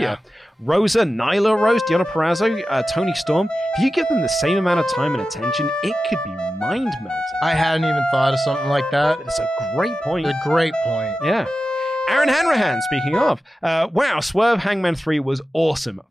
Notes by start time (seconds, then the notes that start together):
1.56 C5
2.05 D5
2.29 C5
2.53 D5
2.78 E5
3.02 F5
3.26 E5
3.50 E5
3.73 G5
3.97 E5
4.45 D5
4.69 C5
4.93 B4
5.17 A4
5.42 D5
5.90 E5
6.14 D5
6.38 E5
6.61 F#5
6.86 G#5
7.09 F#5
7.34 F#5
7.58 G#5
7.82 F5
8.31 E5
8.54 D5
8.78 C5
9.03 B4
9.28 E5
9.78 D5
10.02 E5
10.24 G5
10.50 F5
10.73 E5
11.21 D5
11.45 C5
12.17 E5
12.40 F#5
13.13 B4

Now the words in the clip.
Yeah. Rosa, Nyla Rose, Deonna Purrazzo, uh, Toni Storm. If you give them the same amount of time and attention, it could be mind melting. I hadn't even thought of something like that. It's a great point. A great point. Yeah. Aaron Hanrahan, speaking of, uh, wow, Swerve Hangman 3 was awesome.